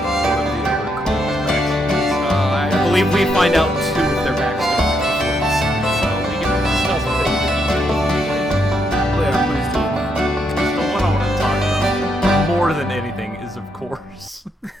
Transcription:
Already playing: D2 D3 G3 D4 G4
0.04 C5 F5
0.23 B2 B3 G4 B4 D5 G5
0.46 B3
0.64 C3 B3 D4 G4 D5 G5
0.87 D3
1.06 D2 D3 A3 A4 C5
1.28 D4
1.47 D3 A3 D4 F#4 D5 F5 F#5
1.70 D4 D5, muted resonator guitar played with a steel bar stroke
1.89 D3 A3 D4 F#4 D5 F5 F#5
2.10 D3 D4 F#4 B4 D5
2.30 G1 G2 D4
2.52 G3
2.71 D3 G3 B3 G4 D5 G5
2.93 G3 G4 B4
3.11 D3 G3 B3 G4 D5 G5
3.34 B3 D4 G4 B4 D5
3.55 D2 D3 G3 G4 C#5
3.76 D4 B4 D5
3.95 B2 B3 G4 B4 D5 G5
4.17 B3
4.37 C3 B3 D4 G4 D5 G5
4.58 D3 C5 F5
4.78 D2 D3 A3 D5 F#5
5.00 D4 C5 E5
5.20 B2 A3 D4 F#4 D5 F#5 G5
5.41 A3 F#5 A5
5.61 A2 A3 D4 F#4 D5 F#5
5.83 A3 C5 E5
6.02 G1 G2 G3 B4 D5
6.24 D4 A4 C5
6.43 B1 B2 B3 G4 B4 D5 G5
6.65 B3 C5 E5
6.84 C2 C3 B3 D4 G4 B4 D5 G5
7.06 D3 C5 E5
7.26 D2 D3 A3 D5 F#5
7.47 D4 C5 E5
7.67 D3 A3 D4 F#4 A4 D5 F#5
7.89 A3 D4 F#4 A4 D5
8.09 D3 A3 D4 F#4 D5 F#5
8.30 D4
8.50 G1 G2 D4
8.72 G3
8.91 B1 D3 G3 B3 G4 D5 G5
9.13 G3
9.32 C2 D3 G3 B3 G4 D5 G5
9.55 D4
9.74 D2 D3 A3
9.96 D4
10.15 D3 A3 D4 F#4 D5 F#5
10.37 D4
10.56 D3 A3 D4 F#4 D5 F#5
10.78 D4 F#4 C5
10.99 G1 G2 G3 B4
11.20 B3 C5
11.40 D3 G3 B3 D4 G4 D5 G5
11.61 G4 D#5
11.80 D3 G3 B3 G4 D5 G5
12.02 B3 D4 G4
12.22 G1 G2 B2 D3 G3 B3 G4 D5 G5
12.27 D4 G4

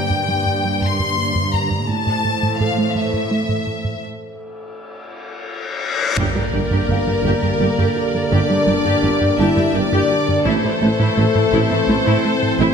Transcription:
Already playing: G2 D3 A#3 G4 C5 D5 G5
0.10 G2
0.28 G2
0.46 G2
0.64 G3
0.82 G2 C6
1.00 G2
1.18 G3
1.35 G2
1.53 G2 A#5
1.71 G2
1.88 A2 E3 A3 A4 C5 A5
2.07 A2
2.25 A2
2.43 A2
2.60 A2 A3 A4 F5
2.78 A3
2.96 A2 E5
3.14 A2
3.31 A3
3.49 A2
3.67 A2
3.85 A2
4.03 reverse cymbal
6.17 G1 G2 D3 A#3 D4 G4 A#4 D5, impact
6.35 G2 G3 G4
6.53 G1 G2 G3 G4
6.71 G2 G4
6.89 G1 G2 G4 F5
7.07 G2 G4
7.24 G1 G2 G4
7.42 G2 G4
7.59 G1 G2 G3 G4
7.78 G2 G4
7.96 G3
8.14 G2
8.31 G1 G2 D4 G4 D5
8.49 G2 G3 G4
8.67 G1 G2 G3 G4
8.84 G2 G4
9.02 G1 G2 G4
9.20 G2 G4
9.38 G1 G2 E4 G4 E5 A5
9.56 G2 G4
9.74 G1 G2 G3 D4 G4 D5
9.92 G2 G4
10.11 G3
10.28 G2
10.45 A1 A2 E3 A3 C4 E4 A4 C5
10.63 A2 A3 E4
10.81 A1 A2 A3 E4
10.99 A2 E4
11.17 A1 A2 E4
11.35 A2 E4
11.52 A1 A2 E4
11.71 A2 E4
11.88 A1 A2 A3 E4
12.06 A2 E4
12.25 A3
12.42 A2
12.59 A1 A2 C4 E4 C5

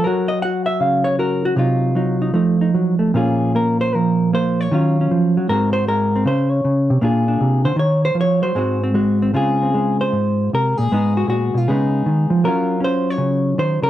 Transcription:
0.04 F#3 F#4 A#4
0.28 D#5
0.42 F#4 F#5
0.66 E5
0.80 C#3 F5
1.04 C#5
1.19 F#4 A#4
1.45 F#4
1.56 C3 F#3 D#4 F4
1.95 F#3 D#4
2.22 D#4
2.34 F3 A3 D#4
2.61 D#4
2.74 F#3
2.99 A3
3.14 A#2 A#3 C#4 F4 G#4
3.55 A#3 A#4
3.81 C5
3.95 F3 A#4
4.33 A#3 C5
4.61 C#5
4.72 D#3 F#3 C#4 F4
5.01 C#4
5.11 F3
5.37 F#3
5.49 G#2 G#3 C4 F#4 A#4
5.73 C5
5.88 G#3 A#4
6.16 C4
6.25 C#3 C5
6.51 C#5
6.65 C#3
6.90 C3
7.01 A#2 A#3 D4 F4 G#4
7.28 D4
7.41 C3
7.65 D3 C5
7.76 D#3 C#5
8.05 C5
8.15 F3
8.21 C#5
8.42 F#3 C5
8.55 G#2 G#3 C4 F#4
8.84 C4
8.94 G#3 F#4
9.22 C4
9.34 C#3 G#3 C4 F4 G#4
9.63 C4
9.74 G#3
10.01 C5
10.12 G#2
10.53 C3 A#4
10.78 A#2 G#4
10.92 G#2 G#3 B3 D#4
11.17 F#4
11.28 A#2 F#4
11.54 B2 F4
11.68 C#3 G#3 B3 D#4 G#4
12.06 D#3
12.30 F3
12.44 F#3 C#4 F4 A#4
12.80 C#4 C5
13.10 C#5
13.18 C#3
13.58 D#3 C5
13.82 C#3 A#4

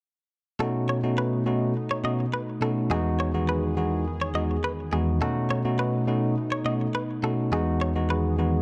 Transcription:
0.59 B2 A3 C#4 D#4 F#4 A4
0.89 C#5
1.03 B2 A3 C#4 D#4 F#4
1.18 B4
1.46 B2 A3 C#4 D#4 F#4
1.91 C#5
2.04 B2 A3 C#4 D#4 F#4 D#5
2.34 B4
2.61 B2 A3 C#4 D#4 F#4 A4
2.90 E2 D#3 G#3 B3 D#4 F#4 G#4
3.20 C#5
3.34 E2 G#3 B3 D#4 F#4
3.49 B4
3.77 E2 G#3 B3 D#4 F#4
4.22 C#5
4.34 E2 G#3 B3 D#4 F#4 D#5
4.64 B4
4.92 E2 G#3 B3 D#4 F#4 G#4
5.21 B2 A3 C#4 D#4 F#4 A4
5.51 C#5
5.64 B2 A3 C#4 D#4 F#4
5.79 B4
6.07 B2 A3 C#4 D#4 F#4
6.52 C#5
6.65 B2 A3 C#4 D#4 F#4 D#5
6.95 B4
7.23 B2 A3 C#4 D#4 F#4 A4
7.52 E2 D#3 G#3 B3 D#4 F#4 G#4
7.81 C#5
7.95 E2 G#3 B3 D#4 F#4
8.10 B4
8.38 E2 G#3 B3 D#4 F#4

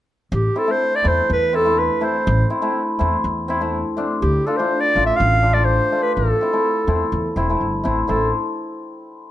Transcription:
0.32 A1 G4
0.56 C4 E4 A4
0.67 A3 C4 E4 C5
0.96 D5
1.03 E2 A3 C4 E4
1.08 C5
1.30 E2 B4
1.53 C4 E4 A4
1.65 A3 C4 E4
1.79 B4
2.01 A3 C4 E4 C5
2.27 A1
2.50 C4 E4
2.62 A3 C4 E4
2.99 E2 A3 C4 E4
3.24 E2
3.48 C4 E4
3.61 A3 C4 E4
3.97 A3 C4 D4
4.21 D2 G4
4.46 D4 F4 A4
4.57 A3 D4 F4 C5
4.80 D5
4.95 A1 A3 D4 F4
5.06 E5
5.16 A1 F5
5.42 D4 F4
5.54 A3 D4 F4 D5
5.65 C5
5.92 A3 D4 F4
6.02 B4
6.15 A1 A4
6.41 C4 E4
6.53 A3 C4 E4
6.87 E2 A3 C4 E4
7.12 E2
7.36 E1 C4 E4
7.49 A3 C4 E4
7.61 G1
7.84 A1 A3 C4 E4
8.07 A1 A3 C4 E4 A4

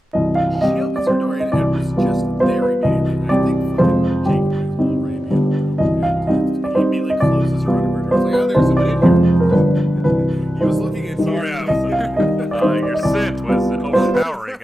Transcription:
0.13 C1 C2 D#5
0.35 F5
0.55 F5
0.61 G3 C4 G4 D#5
0.96 D5
1.07 G3 C4 G4 C5
1.40 D#5
1.52 C1 C2 D5
1.97 G3 B3 F4
2.40 G3 B3 F4 C5
2.62 B4
2.83 C1 C2 D#5
3.29 G3 C4 G4 D5
3.78 F1 F2 G#3 C4 F4 C5
4.25 G1 G2 G4
4.78 G3 C4 D#4
5.31 G1 G2 G3 B3 D4
5.78 C1 C2 D#5
6.03 F5
6.27 G3 C4 D#4 D#5
6.64 D5
6.75 G3 C4 D#4 C5
7.10 D#5
7.20 C1 C2 D5
7.67 G3 B3 F4
8.11 G3 B3 F4 C5
8.33 B4
8.55 C1 C2 G3 C4 D#4 C5
8.77 D5
9.02 F1 F2 F3 G#3 F4 C5
9.40 A#4
9.51 G1 G2 F3 G3 D4 B4
10.04 C1 C2 B4
10.61 D#3 G3 D#4 C5
11.18 D#3 G3 D#4
11.68 C2 D#5
11.92 F5
12.16 D#3 G3 D#4 D#5
12.51 D5
12.62 D#3 G3 D#4 C5
12.83 D5
12.94 D#5
13.03 C2 D5
13.48 G3 B3 F4
13.93 G3 B3 F4 C5
14.15 B4

